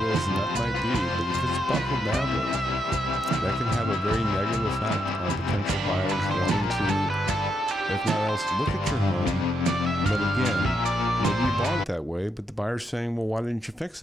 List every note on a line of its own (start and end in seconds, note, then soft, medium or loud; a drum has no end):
0.00 0.14 F3 medium
0.00 0.16 G3 medium
0.00 0.17 C4 medium
0.00 2.10 C4 medium
0.00 0.16 F4 medium
0.00 2.09 F4 medium
0.00 2.11 G4 medium
0.00 0.56 C5 medium
0.00 2.11 F5 medium
0.14 0.40 F1 medium
0.14 0.55 F3 medium
0.14 0.37 G3 medium
0.14 0.36 C4 medium
0.14 0.34 F4 loud
0.14 snare medium
0.14 open hi-hat soft
0.14 maracas medium
0.35 0.56 G3 soft
0.35 0.56 C4 medium
0.35 0.56 F4 medium
0.55 0.80 C2 medium
0.55 0.94 B4 medium
0.55 muted overdriven electric guitar stroke soft
0.55 maracas medium
0.74 0.95 G3 medium
0.74 0.96 C4 medium
0.74 0.96 F4 medium
0.74 maracas soft
0.94 1.20 F1 medium
0.94 1.54 F3 medium
0.94 1.17 G3 medium
0.94 1.15 C4 medium
0.94 1.13 F4 medium
0.94 1.71 C5 medium
0.94 kick loud
0.94 open hi-hat soft
0.94 maracas medium
1.14 1.74 G3 medium
1.14 1.75 C4 medium
1.14 1.75 F4 medium
1.34 1.60 F1 medium
1.34 maracas medium
1.71 1.99 C2 medium
1.71 2.11 F3 medium
1.71 1.96 G3 medium
1.71 2.09 B4 medium
1.71 snare medium
1.71 open hi-hat soft
1.71 maracas medium
1.76 1.95 C4 medium
1.76 1.92 F4 medium
1.93 2.14 G3 medium
1.93 2.14 C4 medium
1.93 2.11 F4 medium
2.12 2.39 C2 medium
2.12 2.51 C3 medium
2.12 2.52 E3 medium
2.12 2.34 G3 medium
2.12 2.33 C4 medium
2.12 5.68 E4 medium
2.12 2.32 E4 medium
2.12 5.67 G4 medium
2.12 5.68 C5 medium
2.12 5.67 D5 medium
2.12 5.26 E5 loud
2.12 kick medium
2.12 maracas medium
2.33 2.53 G3 medium
2.33 2.54 C4 medium
2.33 2.54 E4 medium
2.53 2.78 C2 medium
2.53 3.30 C3 loud
2.53 2.91 E3 medium
2.53 2.92 G3 loud
2.53 2.92 C4 loud
2.53 2.94 E4 medium
2.53 open hi-hat soft
2.53 maracas medium
2.92 3.18 C2 medium
2.92 3.31 E3 medium
2.92 3.31 G3 medium
2.92 3.32 C4 medium
2.92 3.33 E4 medium
2.92 kick medium
2.92 maracas medium
3.13 maracas soft
3.31 3.58 C2 medium
3.31 3.91 C3 loud
3.31 3.71 E3 medium
3.31 3.53 G3 medium
3.31 3.51 C4 medium
3.31 3.49 E4 medium
3.31 snare medium
3.31 open hi-hat soft
3.31 maracas medium
3.50 3.72 G3 medium
3.50 3.72 C4 medium
3.50 3.72 E4 medium
3.71 3.97 G1 medium
3.71 muted overdriven electric guitar stroke soft
3.71 kick medium
3.71 maracas medium
3.91 4.11 G3 medium
3.91 4.12 C4 medium
3.91 4.13 E4 medium
3.91 maracas soft
4.11 4.37 C2 medium
4.11 4.71 E3 medium
4.11 4.34 G3 medium
4.11 4.32 C4 medium
4.11 4.31 E4 medium
4.11 kick loud
4.11 open hi-hat soft
4.11 maracas medium
4.32 4.90 G3 medium
4.32 4.91 C4 medium
4.32 4.92 E4 medium
4.53 4.78 C2 medium
4.53 maracas medium
4.72 maracas soft
4.90 5.17 G2 medium
4.90 5.50 C3 medium
4.90 5.29 E3 medium
4.90 5.12 G3 medium
4.90 5.11 C4 medium
4.90 5.09 E4 medium
4.90 snare soft
4.90 maracas medium
5.10 5.30 G3 medium
5.10 5.31 C4 medium
5.10 5.32 E4 medium
5.29 5.56 F1 medium
5.29 5.67 E3 medium
5.29 5.51 G3 medium
5.29 5.50 C4 medium
5.29 mid tom medium
5.29 maracas medium
5.33 5.47 E4 medium
5.49 5.69 G3 medium
5.49 5.68 C4 medium
5.49 5.67 E4 medium
5.49 floor tom medium
5.69 6.45 G1 medium
5.69 6.48 G2 loud
5.69 11.85 C4 medium
5.69 11.85 D4 medium
5.69 11.85 F4 medium
5.69 11.85 G4 medium
5.69 11.85 D5 medium
5.69 kick loud
5.69 crash loud
5.69 maracas loud
6.09 6.29 B4 medium
6.09 ride medium
6.09 maracas medium
6.29 6.49 C5 loud
6.29 snare soft
6.48 6.86 A#1 medium
6.48 6.88 A#2 loud
6.48 6.57 A4 medium
6.48 snare loud
6.48 ride medium
6.48 maracas medium
6.71 6.90 G4 medium
6.89 7.26 G1 medium
6.89 7.21 G2 medium
6.89 7.10 A4 medium
6.89 ride medium
6.89 maracas medium
7.10 7.30 B4 medium
7.27 7.47 G1 medium
7.27 7.47 G2 medium
7.27 7.70 A4 medium
7.27 kick loud
7.27 ride medium
7.27 maracas medium
7.68 8.10 G4 medium
7.68 ride medium
7.68 maracas medium
8.07 8.26 A4 medium
8.07 snare loud
8.07 ride medium
8.07 maracas medium
8.29 8.65 C5 medium
8.47 ride medium
8.47 maracas medium
8.67 9.23 G1 medium
8.67 9.25 G2 loud
8.67 kick loud
8.86 kick loud
8.86 ride medium
8.86 maracas loud
9.26 10.02 F1 medium
9.26 10.04 F2 loud
9.26 kick loud
9.26 ride medium
9.26 maracas medium
9.66 9.85 D5 loud
9.66 snare loud
9.66 ride medium
9.66 maracas medium
9.86 10.05 E5 medium
10.05 10.61 G1 medium
10.05 10.63 G2 loud
10.05 10.44 F5 loud
10.05 kick loud
10.05 ride medium
10.05 maracas medium
10.45 10.65 F5 medium
10.45 ride loud
10.45 maracas medium
10.65 11.40 A#1 loud
10.65 11.43 A#2 medium
10.65 10.84 E5 medium
10.65 kick loud
10.85 11.22 D5 loud
10.85 ride medium
10.85 maracas medium
11.24 11.64 C5 medium
11.24 snare loud
11.24 ride loud
11.24 maracas medium
11.43 11.85 G1 medium
11.43 11.85 G2 medium
11.43 kick medium
11.64 11.85 B4 medium
11.64 ride medium
11.64 maracas medium